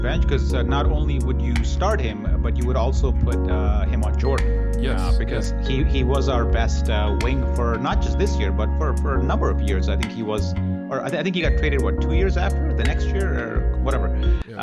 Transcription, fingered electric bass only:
0.00 0.11 G#1 medium
0.15 0.65 C#2 loud
0.69 2.06 C#2 medium
2.26 3.47 C#2 medium
3.51 4.35 C#2 medium
4.38 5.76 G#1 medium
5.79 6.29 C#2 loud
6.33 7.71 C#2 medium
7.91 9.12 C#2 medium
9.15 10.00 C#2 medium
10.38 10.55 F2 medium
10.57 10.71 F#2 loud
11.44 11.94 C#2 loud
11.98 13.35 C#2 medium
13.56 14.42 B1 medium

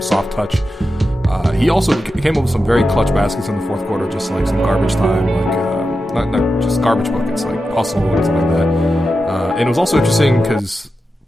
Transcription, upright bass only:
0.80 0.98 E1 medium
1.01 1.41 B1 medium
1.44 1.85 A1 medium
2.14 2.32 F#1 medium
2.35 2.75 F1 medium
2.80 3.20 F#1 loud
4.39 5.44 A1 medium
6.18 6.35 A#1 medium
6.37 6.78 B1 medium
7.97 8.15 A1 medium
8.17 9.02 E2 loud
9.96 10.36 A1 loud

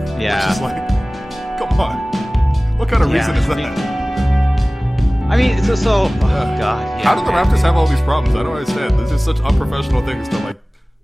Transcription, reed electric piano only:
0.00 0.94 F#3 medium
0.00 0.94 A3 medium
0.00 0.94 B3 medium
0.00 0.98 E4 medium
1.69 2.67 F#3 medium
1.69 2.67 A3 medium
1.69 2.68 B3 medium
1.69 2.68 E4 medium
2.92 4.21 G3 medium
2.92 4.21 B3 medium
2.92 4.22 C#4 medium
2.92 3.01 D4 medium
3.00 4.25 E4 medium
4.97 5.37 G3 medium
4.97 5.37 B3 medium
4.97 5.38 C#4 medium
4.97 5.40 E4 medium
5.38 6.07 F#3 medium
5.38 6.06 G3 medium
5.38 6.06 B3 medium
5.38 6.07 C#4 medium
6.21 7.49 A3 medium
6.21 7.49 B3 medium
6.21 7.50 E4 medium
6.21 7.50 F#4 medium
8.25 9.22 A3 medium
8.25 9.23 B3 medium
8.25 9.23 E4 medium
8.25 9.23 F#4 medium
9.49 10.52 B3 medium
9.49 10.52 C#4 medium
9.49 10.52 E4 medium
9.49 10.52 G4 loud

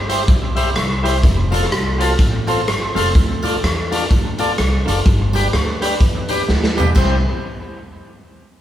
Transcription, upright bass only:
0.00 0.21 G1 medium
0.28 0.69 B1 loud
0.76 1.25 C2 loud
1.24 1.64 F1 loud
1.71 2.11 C2 loud
2.19 2.67 A1 medium
2.67 2.91 G1 medium
2.95 3.12 F1 medium
3.15 3.55 D2 loud
3.63 4.03 E2 medium
4.11 4.51 D2 medium
4.59 4.83 C2 medium
4.88 5.03 F#1 loud
5.06 5.46 G1 loud
5.53 5.94 D2 loud
6.00 6.41 E2 medium
6.49 6.89 D2 medium
6.96 7.22 C2 loud

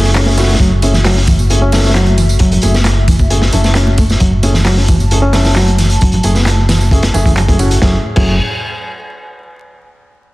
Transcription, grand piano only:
0.26 0.36 A3 medium
0.26 0.36 C#4 medium
0.26 0.36 E4 medium
0.26 0.36 G#4 medium
0.37 0.53 A3 medium
0.37 0.53 C#4 medium
0.37 0.53 E4 medium
0.37 0.53 F#4 loud
0.82 0.92 A3 medium
0.82 0.92 C#4 medium
0.82 0.92 E4 medium
0.82 0.92 G#4 medium
1.50 1.60 A3 medium
1.50 1.60 C#4 medium
1.50 1.60 E4 medium
1.50 1.60 G#4 medium
1.73 1.88 A3 medium
1.73 1.88 C#4 medium
1.73 1.88 E4 medium
1.73 1.88 A4 loud
2.63 2.73 A3 medium
2.63 2.73 C#4 medium
2.63 2.73 E4 medium
2.63 2.73 G#4 medium
3.30 3.40 A3 medium
3.30 3.40 C#4 medium
3.30 3.40 E4 medium
3.30 3.40 G#4 medium
3.53 3.69 A3 medium
3.53 3.69 C#4 medium
3.53 3.69 E4 medium
3.53 3.69 A4 loud
4.43 4.53 A3 medium
4.43 4.53 C#4 medium
4.43 4.53 E4 medium
4.43 4.53 G#4 medium
5.11 5.21 A3 medium
5.11 5.21 C#4 medium
5.11 5.21 E4 medium
5.11 5.21 G#4 medium
5.34 5.49 A3 medium
5.34 5.49 C#4 medium
5.34 5.49 E4 medium
5.34 5.49 A4 loud
6.24 6.34 A3 medium
6.24 6.34 C#4 medium
6.24 6.34 E4 medium
6.24 6.34 G#4 loud
6.92 7.02 A3 medium
6.92 7.01 C#4 medium
6.92 7.02 E4 medium
6.92 7.02 G#4 medium
7.14 7.30 A3 loud
7.14 7.30 C#4 medium
7.14 7.30 E4 loud
7.14 7.30 G#4 loud
7.48 7.58 A3 medium
7.48 7.58 C#4 medium
7.48 7.58 E4 medium
7.48 7.58 G#4 loud
7.59 7.75 A3 medium
7.59 7.75 C#4 medium
7.59 7.75 E4 medium
7.59 7.75 F#4 loud
7.82 7.95 A3 medium
7.82 7.95 C#4 medium
7.82 7.95 E4 medium
7.82 7.95 G#4 medium
8.16 8.33 A3 medium
8.16 8.33 C#4 medium
8.16 8.33 E4 medium
8.16 8.33 G#4 medium

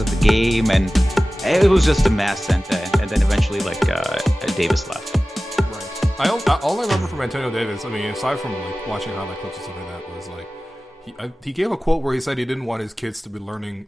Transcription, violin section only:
0.00 6.87 D4 medium
0.00 3.12 F#4 medium
0.00 4.88 G4 medium
0.00 3.13 A4 medium
3.16 4.90 B4 medium
3.16 4.90 C5 medium
4.92 6.89 E4 medium
4.92 6.89 A4 medium
4.92 6.89 C#5 medium
6.91 11.20 D4 medium
6.91 11.20 F#4 medium
6.91 11.20 G4 medium
6.91 11.20 A4 medium
6.91 11.20 B4 medium

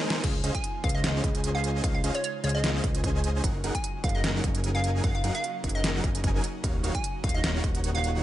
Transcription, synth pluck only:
0.55 0.71 G#5 loud
0.84 0.92 F5 medium
0.95 1.00 D#5 loud
1.04 1.11 D#5 medium
1.55 1.71 F5 medium
1.83 1.91 F5 medium
1.94 2.00 F5 medium
2.15 2.21 C#5 medium
2.24 2.31 C#5 medium
2.44 2.53 C#5 loud
2.55 2.95 D#5 loud
3.75 3.91 G#5 medium
4.04 4.12 F5 loud
4.15 4.21 D#5 medium
4.24 4.31 D#5 medium
4.75 4.91 F5 loud
5.04 5.12 F5 medium
5.15 5.31 F5 medium
5.35 5.51 F5 loud
5.75 6.15 D#5 medium
6.95 7.11 G#5 medium
7.24 7.32 F5 medium
7.34 7.40 D#5 medium
7.44 7.51 D#5 medium
7.95 8.11 F5 medium

